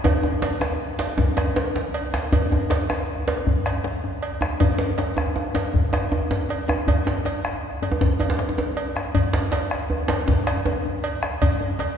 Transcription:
0.04 bombo low medium
0.04 cowbell soft
0.04 djembe tone loud
0.04 djembe bass medium
0.23 djembe slap soft
0.23 djembe tone medium
0.23 djembe tone soft
0.42 cowbell medium
0.42 djembe slap medium
0.61 bombo rim medium
0.61 djembe slap medium
0.99 bombo rim soft
0.99 cowbell soft
0.99 djembe slap medium
1.18 bombo low medium
1.18 djembe tone medium
1.18 djembe bass medium
1.37 bombo rim medium
1.37 cowbell soft
1.37 djembe tone medium
1.56 bombo rim soft
1.56 djembe slap medium
1.76 djembe slap medium
1.76 djembe tone medium
1.94 cowbell medium
2.14 bombo rim medium
2.14 djembe slap medium
2.14 djembe slap soft
2.32 bombo low medium
2.32 cowbell soft
2.32 djembe tone loud
2.32 djembe bass medium
2.51 djembe slap soft
2.51 djembe tone soft
2.51 djembe tone medium
2.70 cowbell soft
2.70 djembe slap medium
2.90 bombo rim medium
2.90 djembe slap medium
3.28 bombo rim soft
3.28 cowbell soft
3.28 djembe slap medium
3.47 bombo low medium
3.47 djembe bass medium
3.66 bombo rim medium
3.66 cowbell soft
3.84 bombo rim soft
3.84 djembe slap medium
4.04 djembe tone medium
4.23 cowbell soft
4.41 bombo rim medium
4.41 djembe slap medium
4.41 djembe tone medium
4.60 bombo rim soft
4.60 bombo low medium
4.60 cowbell soft
4.60 djembe tone medium
4.60 djembe bass medium
4.79 djembe slap medium
4.79 djembe tone medium
4.98 cowbell soft
4.98 djembe slap medium
5.17 bombo rim medium
5.17 djembe tone medium
5.36 djembe slap soft
5.36 djembe tone medium
5.54 cowbell soft
5.54 djembe slap medium
5.54 djembe tone medium
5.74 bombo low medium
5.74 djembe slap soft
5.74 djembe bass medium
5.93 bombo rim medium
5.93 cowbell soft
5.93 djembe tone medium
6.12 djembe tone medium
6.12 djembe bass soft
6.31 djembe slap medium
6.31 djembe bass soft
6.49 cowbell soft
6.49 djembe slap soft
6.68 bombo rim medium
6.68 djembe slap medium
6.68 djembe tone medium
6.87 bombo low medium
6.87 cowbell soft
6.87 djembe tone medium
6.87 djembe bass medium
7.06 djembe slap soft
7.06 djembe slap medium
7.06 djembe tone soft
7.25 cowbell soft
7.25 djembe slap medium
7.45 bombo rim medium
7.82 bombo rim soft
7.82 cowbell soft
7.82 djembe slap medium
7.82 djembe tone medium
7.92 djembe tone medium
8.01 bombo low medium
8.01 djembe slap medium
8.01 djembe bass medium
8.20 cowbell soft
8.20 djembe tone medium
8.30 djembe slap medium
8.39 bombo rim soft
8.39 djembe slap medium
8.49 djembe tone medium
8.58 djembe slap medium
8.58 djembe tone medium
8.77 cowbell soft
8.96 bombo rim medium
8.96 djembe slap medium
9.15 bombo low medium
9.15 cowbell soft
9.15 djembe bass medium
9.33 djembe slap medium
9.33 djembe slap soft
9.33 djembe tone medium
9.52 cowbell medium
9.52 djembe slap medium
9.71 bombo rim medium
9.90 djembe tone medium
10.08 bombo rim soft
10.08 cowbell soft
10.08 djembe slap medium
10.08 djembe tone medium
10.28 bombo low loud
10.28 djembe slap medium
10.28 djembe bass medium
10.47 bombo rim medium
10.47 cowbell soft
10.65 bombo rim soft
10.65 djembe slap medium
10.65 djembe tone medium
10.85 djembe tone medium
11.04 cowbell medium
11.23 bombo rim medium
11.23 djembe slap medium
11.42 bombo low loud
11.42 cowbell medium
11.42 djembe bass medium
11.61 djembe slap soft
11.61 djembe tone soft
11.79 cowbell soft
11.79 djembe slap medium

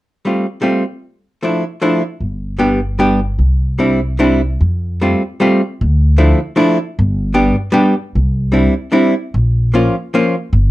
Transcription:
0.25 0.45 G3 soft
0.25 0.45 A3 soft
0.25 0.45 C4 soft
0.25 0.45 F4 soft
0.62 0.83 G3 medium
0.62 0.83 A3 medium
0.62 0.83 C4 soft
0.62 0.83 F4 medium
1.43 1.63 F3 medium
1.43 1.62 A3 soft
1.43 1.63 D4 soft
1.43 1.63 E4 medium
1.82 2.02 F3 medium
1.82 2.01 A3 medium
1.82 2.01 D4 soft
1.82 2.02 E4 medium
2.21 3.36 G1 medium
2.59 2.79 G3 medium
2.59 2.79 B3 medium
2.59 2.79 D4 soft
2.59 2.79 G4 medium
2.99 3.19 G3 medium
2.99 3.19 B3 medium
2.99 3.19 D4 medium
2.99 3.19 G4 medium
3.39 4.58 C2 medium
3.79 3.99 G3 medium
3.79 4.00 C4 soft
3.79 3.99 D4 soft
3.79 3.99 E4 soft
4.19 4.40 G3 medium
4.19 4.40 C4 medium
4.19 4.41 D4 medium
4.19 4.40 E4 medium
4.61 5.13 F2 medium
5.01 5.22 G3 medium
5.01 5.21 A3 soft
5.01 5.22 C4 soft
5.01 5.22 F4 soft
5.40 5.61 G3 medium
5.40 5.61 A3 medium
5.40 5.61 C4 medium
5.40 5.61 F4 medium
5.81 6.32 D2 medium
6.18 6.39 F3 medium
6.18 6.39 A3 medium
6.18 6.39 D4 soft
6.18 6.39 E4 soft
6.56 6.77 F3 medium
6.56 6.77 A3 medium
6.56 6.77 D4 medium
6.56 6.77 E4 medium
6.99 7.49 G1 medium
7.34 7.55 G3 medium
7.34 7.55 B3 medium
7.34 7.55 D4 medium
7.34 7.55 G4 medium
7.72 7.93 G3 medium
7.72 7.94 B3 medium
7.72 7.94 D4 medium
7.72 7.94 G4 medium
8.15 8.66 C2 medium
8.52 8.73 G3 soft
8.52 8.73 C4 soft
8.52 8.74 D4 soft
8.52 8.73 E4 soft
8.92 9.13 G3 medium
8.92 9.13 C4 soft
8.92 9.13 D4 medium
8.92 9.13 E4 medium
9.34 9.86 A#1 medium
9.74 9.95 F3 medium
9.74 9.94 A#3 soft
9.74 9.95 C#4 soft
9.74 9.95 F4 medium
10.14 10.34 F3 medium
10.14 10.35 A#3 medium
10.14 10.35 C#4 soft
10.14 10.35 F4 medium
10.53 10.71 G1 medium

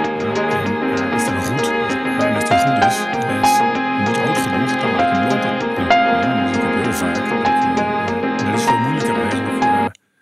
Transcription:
0.00 2.49 D#2 medium
0.00 2.48 D#3 medium
0.00 2.48 G#3 medium
0.00 2.48 A#3 medium
0.00 9.88 G#4 medium
0.00 1.84 G#5 medium
0.04 0.24 A#3 medium
0.04 kick loud
0.04 closed hi-hat soft
0.20 closed hi-hat soft
0.20 mid tom medium
0.35 0.55 G#3 medium
0.35 closed hi-hat medium
0.51 closed hi-hat soft
0.66 0.76 A#3 medium
0.66 kick loud
0.66 closed hi-hat soft
0.66 mid tom medium
0.82 1.02 C4 medium
0.97 closed hi-hat medium
1.12 1.22 A#3 medium
1.12 mid tom medium
1.27 1.47 C4 medium
1.27 kick loud
1.27 closed hi-hat soft
1.58 1.78 A#3 medium
1.58 closed hi-hat medium
1.58 mid tom medium
1.90 2.00 C4 medium
1.90 kick loud
1.90 closed hi-hat soft
2.05 2.25 C4 medium
2.05 mid tom medium
2.19 2.52 D#5 medium
2.19 closed hi-hat medium
2.35 2.46 A#3 medium
2.51 9.88 F1 medium
2.51 9.88 F3 medium
2.51 9.88 G#3 medium
2.51 7.42 C4 medium
2.51 2.71 C4 medium
2.51 2.83 F5 loud
2.51 kick loud
2.51 closed hi-hat soft
2.67 closed hi-hat soft
2.67 mid tom medium
2.81 3.02 G#3 medium
2.81 3.46 G5 loud
2.81 closed hi-hat medium
3.13 3.23 A#3 medium
3.13 kick loud
3.13 closed hi-hat soft
3.13 mid tom medium
3.29 3.49 C4 medium
3.43 5.03 G#5 loud
3.43 closed hi-hat medium
3.60 3.70 A#3 medium
3.60 mid tom medium
3.75 3.95 C4 medium
3.75 kick loud
3.75 closed hi-hat soft
4.06 4.26 A#3 medium
4.06 closed hi-hat medium
4.06 mid tom medium
4.37 4.47 C4 medium
4.37 kick loud
4.37 closed hi-hat soft
4.53 4.73 C4 medium
4.53 mid tom medium
4.69 closed hi-hat medium
4.84 4.94 A#3 medium
4.99 5.19 C4 loud
4.99 5.57 F5 medium
4.99 kick loud
4.99 closed hi-hat soft
4.99 mid tom medium
5.15 closed hi-hat soft
5.30 5.50 G#3 medium
5.30 closed hi-hat medium
5.45 mid tom medium
5.60 5.71 A#3 medium
5.60 kick loud
5.60 closed hi-hat soft
5.77 5.97 C4 medium
5.90 7.11 F5 loud
5.90 closed hi-hat medium
5.90 mid tom medium
6.07 6.17 A#3 medium
6.23 6.43 C4 medium
6.23 kick loud
6.23 closed hi-hat soft
6.38 mid tom medium
6.54 6.74 A#3 medium
6.54 closed hi-hat medium
6.84 6.95 C4 medium
6.84 kick loud
6.84 closed hi-hat soft
6.84 mid tom medium
7.00 7.20 C4 medium
7.15 closed hi-hat medium
7.31 7.41 A#3 medium
7.31 mid tom medium
7.45 9.88 A#3 medium
7.45 7.66 C4 loud
7.45 8.73 G#5 loud
7.45 kick loud
7.45 closed hi-hat soft
7.62 closed hi-hat soft
7.77 7.97 G#3 medium
7.77 closed hi-hat medium
7.77 mid tom medium
8.08 8.18 A#3 medium
8.08 kick loud
8.08 closed hi-hat soft
8.23 8.43 C4 medium
8.23 mid tom medium
8.39 closed hi-hat medium
8.54 8.64 A#3 medium
8.68 8.90 C4 medium
8.68 9.27 A#5 loud
8.68 kick loud
8.68 closed hi-hat soft
8.68 mid tom medium
9.00 9.21 A#3 medium
9.00 closed hi-hat medium
9.15 mid tom medium
9.31 9.42 C4 medium
9.31 kick loud
9.31 closed hi-hat soft
9.47 9.67 C4 medium
9.62 9.88 G#5 medium
9.62 closed hi-hat medium
9.62 mid tom medium
9.79 9.88 A#3 medium

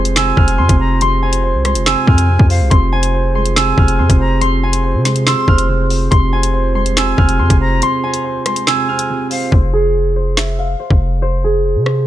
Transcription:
0.00 0.33 F1 loud
0.00 0.15 C3 loud
0.00 1.01 G#3 medium
0.00 0.35 C4 medium
0.00 6.08 F4 medium
0.00 2.67 G#4 medium
0.00 0.78 C5 medium
0.00 6.08 C5 medium
0.00 1.02 G#5 medium
0.00 0.58 C6 medium
0.05 closed hi-hat medium
0.16 0.58 C3 medium
0.16 0.76 G#5 medium
0.16 0.43 E6 medium
0.16 finger snap loud
0.16 snare loud
0.16 closed hi-hat medium
0.37 0.60 F1 loud
0.37 1.21 C4 medium
0.37 1.46 F6 medium
0.37 kick medium
0.48 closed hi-hat medium
0.58 0.69 F2 loud
0.58 1.00 C3 medium
0.58 1.01 C6 medium
0.69 1.56 F1 loud
0.69 kick loud
0.69 closed hi-hat medium
0.80 1.42 C5 medium
0.80 1.00 A#5 medium
1.01 1.84 C3 medium
1.01 1.64 C6 loud
1.01 closed hi-hat medium
1.23 2.06 C4 medium
1.23 2.73 G#5 medium
1.33 closed hi-hat medium
1.43 2.48 C5 medium
1.54 1.77 C2 loud
1.65 2.71 G#3 medium
1.65 2.70 C6 medium
1.65 cross-stick loud
1.65 closed hi-hat medium
1.75 1.96 F1 loud
1.75 closed hi-hat medium
1.86 2.28 C3 medium
1.86 2.46 G#5 loud
1.86 2.14 E6 loud
1.86 finger snap loud
1.86 snare loud
2.07 2.38 F2 loud
2.07 2.71 C4 medium
2.07 3.17 F6 medium
2.07 kick loud
2.18 closed hi-hat medium
2.29 2.69 C3 medium
2.39 2.62 F2 loud
2.39 kick loud
2.49 2.71 C5 medium
2.49 2.70 F5 medium
2.49 open hi-hat medium
2.61 2.71 C2 loud
2.70 3.74 F1 loud
2.70 3.55 C3 medium
2.70 9.48 G#4 medium
2.70 3.35 C6 loud
2.70 kick loud
2.70 closed hi-hat medium
2.92 3.76 C4 medium
2.92 4.42 G#5 medium
3.03 closed hi-hat medium
3.14 4.18 C5 medium
3.35 4.42 G#3 medium
3.35 3.98 C6 medium
3.46 closed hi-hat medium
3.56 3.98 C3 medium
3.56 4.16 G#5 medium
3.56 3.84 E6 medium
3.56 finger snap loud
3.56 snare loud
3.56 closed hi-hat medium
3.78 4.00 F1 loud
3.78 4.61 C4 medium
3.78 4.88 F6 medium
3.78 kick loud
3.88 closed hi-hat medium
3.99 4.09 F2 loud
3.99 4.40 C3 medium
3.99 4.41 C6 medium
4.10 4.96 F1 loud
4.10 kick loud
4.10 closed hi-hat medium
4.20 4.82 C5 medium
4.20 4.40 A#5 medium
4.41 5.25 C3 medium
4.41 5.04 C6 loud
4.41 closed hi-hat medium
4.63 5.46 C4 medium
4.63 6.13 G#5 medium
4.73 closed hi-hat medium
4.84 5.89 C5 loud
4.95 5.35 C3 loud
5.05 6.12 G#3 medium
5.05 6.10 C6 medium
5.05 snare medium
5.05 closed hi-hat medium
5.16 closed hi-hat medium
5.27 5.67 C3 medium
5.27 5.67 C6 loud
5.27 5.54 E6 medium
5.27 finger snap loud
5.27 snare loud
5.48 6.09 F1 loud
5.48 6.12 C4 loud
5.48 6.58 F6 medium
5.48 kick loud
5.58 closed hi-hat medium
5.69 6.10 C3 medium
5.90 6.12 C5 medium
5.90 open hi-hat medium
6.11 7.14 F1 loud
6.11 6.96 C3 loud
6.11 9.49 F4 medium
6.11 9.49 C5 medium
6.11 6.75 C6 loud
6.11 kick loud
6.11 closed hi-hat medium
6.32 7.16 C4 medium
6.32 7.83 G#5 medium
6.43 closed hi-hat medium
6.54 7.59 C5 medium
6.75 7.82 G#3 medium
6.75 7.39 C6 medium
6.86 closed hi-hat medium
6.97 7.39 C3 medium
6.97 7.57 G#5 medium
6.97 7.23 E6 medium
6.97 finger snap loud
6.97 snare loud
6.97 closed hi-hat medium
7.17 7.41 F1 loud
7.17 8.02 C4 medium
7.17 8.27 F6 medium
7.17 kick loud
7.29 closed hi-hat medium
7.39 7.49 F2 loud
7.39 7.81 C3 medium
7.39 7.82 C6 medium
7.50 7.82 F1 loud
7.50 kick loud
7.50 closed hi-hat loud
7.61 8.23 C5 medium
7.61 7.81 A#5 medium
7.82 8.65 C3 medium
7.82 8.45 C6 loud
7.82 closed hi-hat medium
8.04 8.87 C4 medium
8.04 9.54 G#5 medium
8.14 closed hi-hat medium
8.24 9.29 C5 medium
8.46 9.52 G#3 medium
8.46 9.76 C6 medium
8.46 cross-stick loud
8.46 closed hi-hat medium
8.56 closed hi-hat medium
8.67 9.08 C3 medium
8.67 9.27 G#5 loud
8.67 8.95 E6 medium
8.67 finger snap loud
8.67 snare loud
8.89 9.52 C4 medium
8.89 9.98 F6 medium
8.99 closed hi-hat medium
9.10 9.52 C3 medium
9.30 9.52 C5 medium
9.30 9.51 F5 medium
9.30 open hi-hat medium
9.51 10.76 F1 loud
9.51 10.16 C5 loud
9.51 kick loud
9.73 11.44 G#4 medium
10.16 10.79 C5 medium
10.37 10.65 E5 medium
10.37 finger snap medium
10.37 snare loud
10.59 12.06 F5 medium
10.80 11.22 C5 medium
10.90 11.77 F1 loud
10.90 kick medium
11.22 11.85 C5 loud
11.44 12.06 G#4 medium
11.76 12.06 C3 loud
11.86 12.06 C5 medium
11.86 cross-stick loud

